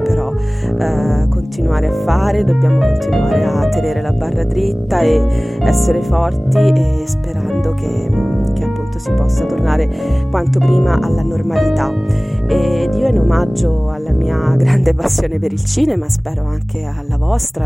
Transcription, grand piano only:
0.00 0.26 D#3 medium
0.00 0.27 A3 soft
0.00 0.27 C#4 medium
0.00 0.32 A4 medium
0.31 0.90 G#4 medium
0.93 3.10 C#3 medium
0.93 3.11 G#3 medium
0.93 3.11 C4 medium
1.88 2.46 C5 medium
2.50 2.69 A#4 medium
2.69 2.80 C#5 medium
2.81 3.00 D#5 medium
3.00 3.11 C#5 medium
3.11 4.01 C#3 soft
3.11 4.02 G#3 soft
3.11 4.02 C4 medium
3.11 3.31 F5 loud
3.31 3.44 D#5 loud
3.43 3.62 C#5 medium
3.62 3.75 D#5 medium
3.74 4.64 F5 medium
4.99 5.58 C#4 medium
4.99 5.63 C#5 loud
5.61 6.06 C#3 medium
5.61 6.06 G#3 soft
5.61 6.06 C4 medium
5.61 6.52 F4 medium
5.61 6.51 F5 loud
6.55 7.46 D#4 medium
6.55 7.45 D#5 medium
7.50 8.09 C#4 medium
7.50 8.14 C#5 medium
8.12 9.33 D#3 soft
8.12 9.33 F#3 soft
8.12 8.59 A#3 medium
8.12 8.60 A#4 medium
8.62 9.03 A#3 medium
8.62 9.03 A#4 medium
9.06 9.35 C4 medium
9.06 9.35 C5 medium
9.36 10.26 D#3 medium
9.36 10.27 A3 soft
9.36 9.99 C#4 medium
9.36 9.97 C#5 medium
9.99 10.58 C#4 medium
9.99 10.58 C#5 medium
10.61 11.52 F4 medium
10.61 11.58 F5 medium
10.93 12.48 C#3 medium
10.93 12.48 G#3 medium
10.93 13.39 A#3 medium
11.56 12.46 D#4 medium
11.56 12.52 D#5 loud
12.49 12.77 C#3 soft
12.49 12.78 G#3 soft
12.49 12.79 C#4 medium
12.49 12.78 C5 medium
12.49 12.78 C#5 medium
12.80 13.11 C4 medium
12.80 14.85 C5 medium
13.11 14.85 C#3 medium
13.11 14.85 G#3 soft
13.11 14.85 C4 medium

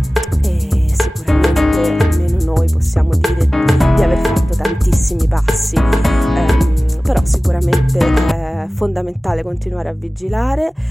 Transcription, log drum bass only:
0.00 0.21 B1 medium
0.32 0.64 C#2 medium
0.72 1.07 B1 medium
1.28 1.73 C#2 loud
2.00 2.45 D#2 medium
2.56 2.88 D#2 medium
2.96 3.09 C#2 loud
3.13 3.22 D#2 loud
3.41 3.50 C#2 loud
3.69 3.78 D#2 medium
3.81 4.26 E1 loud
4.25 4.70 G#1 medium
4.81 5.13 F#1 medium
5.21 5.56 G#1 loud
5.77 6.21 A1 medium
6.49 6.94 B1 medium
7.05 7.37 A1 medium
7.45 7.67 C#2 medium
8.01 8.31 B1 loud

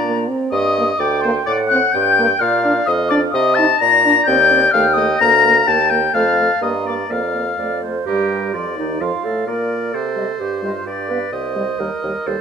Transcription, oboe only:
0.00 0.28 D5 medium
0.52 1.01 D#5 loud
1.00 1.23 D5 medium
1.23 1.34 C5 medium
1.46 1.57 D5 loud
1.71 1.96 F#5 medium
1.95 2.43 G5 medium
2.42 2.89 F5 loud
2.88 3.10 D#5 medium
3.10 3.21 D5 medium
3.35 3.58 D#5 loud
3.56 3.82 A5 loud
3.81 4.27 A#5 loud
4.28 4.73 G5 loud
4.74 4.84 F5 loud
4.97 5.20 D#5 loud
5.21 5.70 A#5 loud
5.68 5.92 A5 loud
5.90 6.13 G5 medium
6.14 6.61 F5 loud
6.62 6.88 D#5 medium
6.87 7.13 D5 medium
7.11 7.83 F5 medium
8.06 8.50 A#4 medium
8.54 9.03 D5 medium
9.01 9.47 F5 medium
9.48 9.96 D5 medium
9.95 10.87 C5 medium
10.87 11.32 D5 medium
11.33 12.28 D#5 medium
12.27 12.40 C5 medium

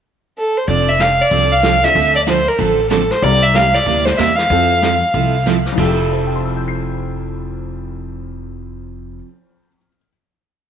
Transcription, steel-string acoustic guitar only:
0.69 0.89 F3 medium
0.69 0.89 C4 soft
0.69 0.89 D4 medium
0.69 0.89 A4 medium
1.00 1.11 F3 medium
1.00 1.11 C4 medium
1.00 1.11 D4 medium
1.00 1.12 A4 medium
1.32 1.52 F3 medium
1.32 1.53 C4 medium
1.32 1.53 D4 medium
1.32 1.53 A4 medium
1.64 1.75 F3 medium
1.64 1.75 C4 medium
1.64 1.75 D4 medium
1.64 1.75 A4 medium
1.95 2.16 D3 medium
1.95 2.16 F3 medium
1.95 2.16 C4 medium
1.95 2.16 D4 soft
1.95 2.16 A4 medium
2.27 2.38 D3 medium
2.27 2.38 F3 medium
2.27 2.38 C4 medium
2.27 2.39 D4 medium
2.27 2.39 A4 medium
2.58 2.79 D3 medium
2.58 2.79 F3 medium
2.58 2.79 C4 medium
2.58 2.80 D4 medium
2.58 2.80 A4 medium
2.90 3.02 D3 medium
2.90 3.02 F3 medium
2.90 3.02 C4 medium
2.90 3.02 D4 medium
2.90 3.02 A4 medium
3.22 3.43 C3 soft
3.22 3.43 G3 medium
3.22 3.44 A#3 medium
3.22 3.44 E4 medium
3.22 3.44 G4 medium
3.55 3.66 C3 medium
3.55 3.66 G3 medium
3.55 3.66 A#3 medium
3.55 3.66 E4 medium
3.55 3.66 G4 medium
3.87 4.07 C3 medium
3.87 4.07 G3 medium
3.87 4.08 A#3 medium
3.87 4.08 E4 medium
3.87 4.08 G4 medium
4.18 4.30 C3 medium
4.18 4.30 G3 medium
4.18 4.30 A#3 medium
4.18 4.30 E4 medium
4.18 4.30 G4 medium
4.51 4.71 F3 soft
4.51 4.72 C4 medium
4.51 4.72 E4 medium
4.51 4.72 A4 medium
4.82 4.93 F3 medium
4.82 4.94 C4 medium
4.82 4.94 E4 medium
4.82 4.94 A4 medium
5.14 5.35 F3 medium
5.14 5.35 C4 medium
5.14 5.35 E4 medium
5.14 5.35 A4 medium
5.46 5.57 F3 medium
5.46 5.58 C4 medium
5.46 5.58 E4 medium
5.46 5.58 A4 medium
5.77 9.27 F3 medium
5.77 9.28 C4 medium
5.77 9.29 E4 medium
5.77 9.30 A4 medium

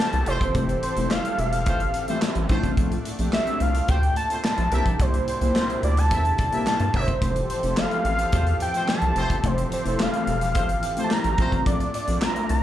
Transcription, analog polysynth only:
0.55 0.67 G3 medium
0.55 0.68 A3 medium
0.55 0.68 C4 medium
0.55 0.68 E4 medium
0.83 0.89 C4 medium
0.83 0.90 G4 medium
0.97 1.47 G3 medium
0.97 1.47 A3 medium
0.97 1.47 C4 medium
0.97 1.47 E4 medium
2.07 2.39 E3 loud
2.07 2.39 G3 loud
2.07 2.39 A3 medium
2.07 2.39 C4 medium
2.49 2.94 A3 loud
2.49 2.94 C4 loud
2.49 2.94 D4 medium
2.49 2.56 E4 medium
2.56 2.97 F4 loud
3.04 3.11 D4 medium
3.04 3.11 E4 loud
3.18 3.69 A3 medium
3.18 3.69 C4 medium
3.18 3.69 D4 medium
3.18 3.69 G4 medium
4.71 5.16 A#3 medium
4.71 5.16 D4 medium
4.71 5.16 E4 medium
4.71 5.16 G4 loud
5.27 5.33 E4 medium
5.27 5.34 G4 medium
5.41 5.91 A#3 medium
5.41 5.91 D4 medium
5.41 5.92 E4 medium
5.41 5.92 G4 medium
6.52 6.83 A#3 medium
6.52 6.84 D4 medium
6.52 6.84 E4 medium
6.52 6.84 G4 loud
7.21 7.34 A3 medium
7.21 7.34 C4 medium
7.21 7.34 E4 medium
7.21 7.34 G4 medium
7.49 7.55 E4 medium
7.49 7.56 G4 medium
7.62 8.13 A3 medium
7.62 8.13 C4 medium
7.62 8.13 E4 medium
7.62 8.13 A4 medium
9.43 9.56 A3 medium
9.43 9.56 C4 medium
9.43 9.56 E4 medium
9.43 9.56 G4 medium
9.70 9.77 E4 medium
9.84 10.35 A3 medium
9.84 10.35 C4 medium
9.84 10.35 E4 medium
9.84 10.35 A4 medium
10.96 11.28 A3 medium
10.96 11.28 C4 medium
10.96 11.28 E4 medium
10.96 11.28 G4 medium
11.38 11.82 A3 medium
11.38 11.82 C4 medium
11.38 11.83 D4 medium
11.38 11.83 F4 loud
11.93 12.00 D4 medium
11.93 12.00 F4 medium
12.07 12.58 A3 medium
12.07 12.58 C4 medium
12.07 12.58 D4 medium
12.07 12.58 F4 medium

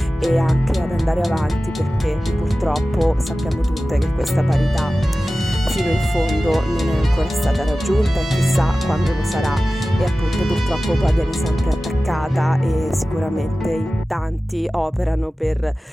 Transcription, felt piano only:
0.00 0.23 E3 medium
0.24 0.48 F#3 medium
0.49 0.73 A3 medium
0.75 0.99 F#3 medium
1.00 1.24 E3 medium
1.26 1.40 F#3 medium
1.51 1.75 A3 medium
1.75 1.90 F#3 medium
2.01 2.25 E3 medium
2.26 2.50 G#3 medium
2.52 2.75 B3 medium
2.76 3.00 G#3 medium
3.02 3.26 E3 medium
3.27 3.41 G#3 medium
3.52 3.76 B3 medium
3.78 3.92 G#3 medium
4.03 4.27 E3 medium
4.28 4.52 F#3 medium
4.53 4.77 A3 medium
4.78 5.02 F#3 medium
5.03 5.27 E3 medium
5.28 5.43 F#3 medium
5.53 5.77 A3 medium
5.79 5.93 F#3 medium
6.04 6.28 F3 medium
6.29 6.53 G#3 medium
6.54 6.78 B3 medium
6.80 7.04 G#3 medium
7.04 7.29 F3 medium
7.30 7.45 G#3 medium
7.55 7.79 B3 medium
7.81 7.95 G#3 medium
8.06 8.30 E3 medium
8.31 8.55 F#3 loud
8.56 8.80 A3 medium
8.81 9.05 F#3 medium
9.07 9.31 E3 medium
9.32 9.46 F#3 medium
9.57 9.81 A3 loud
9.82 9.97 F#3 medium
10.07 10.31 E3 medium
10.32 10.57 G#3 medium
10.58 10.82 B3 medium
10.83 11.07 G#3 loud
11.08 11.32 E3 medium
11.34 11.48 G#3 medium
11.59 11.83 B3 medium
11.84 11.98 G#3 medium
12.09 12.33 E3 medium
12.34 12.58 F#3 medium
12.60 12.84 A3 medium
12.85 13.09 F#3 medium
13.10 13.34 E3 medium
13.35 13.50 F#3 medium
13.60 13.84 A3 medium
13.86 14.00 F#3 medium

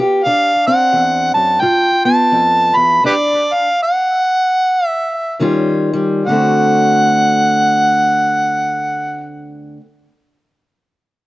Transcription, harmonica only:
0.24 0.63 F5 medium
0.66 1.31 F#5 medium
1.34 1.62 A5 medium
1.61 2.04 G5 loud
2.05 2.78 A5 medium
2.76 3.04 B5 loud
3.06 3.14 G4 medium
3.06 3.14 B4 medium
3.06 3.55 D5 medium
3.53 3.81 F5 medium
3.83 4.87 F#5 medium
4.87 5.37 E5 medium
6.27 9.27 F#5 loud

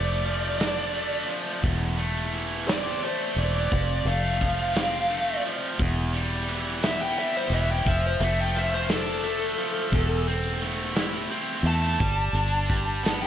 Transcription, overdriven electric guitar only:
0.00 0.23 F3 medium
0.00 0.93 A3 medium
0.24 1.25 F3 medium
0.58 1.63 D4 medium
0.93 1.97 A3 medium
1.27 1.63 F3 medium
1.63 3.36 E2 medium
1.98 3.01 A3 medium
2.33 3.37 E3 medium
2.67 3.71 C4 medium
3.03 3.72 A3 medium
3.39 3.73 E3 medium
3.72 5.45 F2 medium
4.07 5.09 A3 medium
4.41 5.45 F3 medium
4.77 5.80 C4 medium
5.10 5.79 A3 medium
5.46 5.80 F3 medium
5.80 7.52 E2 medium
6.13 7.17 G3 medium
6.49 7.52 E3 medium
6.83 7.86 B3 medium
7.18 7.87 G3 medium
7.53 7.87 E3 medium
7.87 8.53 F3 medium
8.21 9.22 A3 medium
8.55 9.56 F3 medium
8.89 9.93 D4 medium
9.23 9.93 A3 medium
9.58 9.93 F3 medium
9.91 11.65 E2 medium
10.27 11.29 C4 medium
10.61 11.64 A3 medium
10.96 12.00 E4 medium
11.30 12.00 C4 medium
11.65 12.00 A3 medium
12.00 12.68 G3 medium
12.35 13.26 D4 medium
12.70 13.26 G3 medium
13.03 13.26 B3 medium

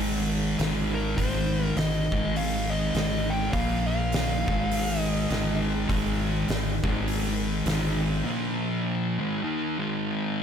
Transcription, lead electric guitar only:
0.95 1.19 A#4 medium
1.17 1.64 C5 medium
1.64 1.78 A#4 medium
1.78 2.38 D#5 medium
2.37 2.73 F5 medium
2.70 3.31 D#5 loud
3.30 3.53 G5 loud
3.53 3.86 F5 loud
3.87 5.01 F5 medium
5.01 5.61 D#5 medium

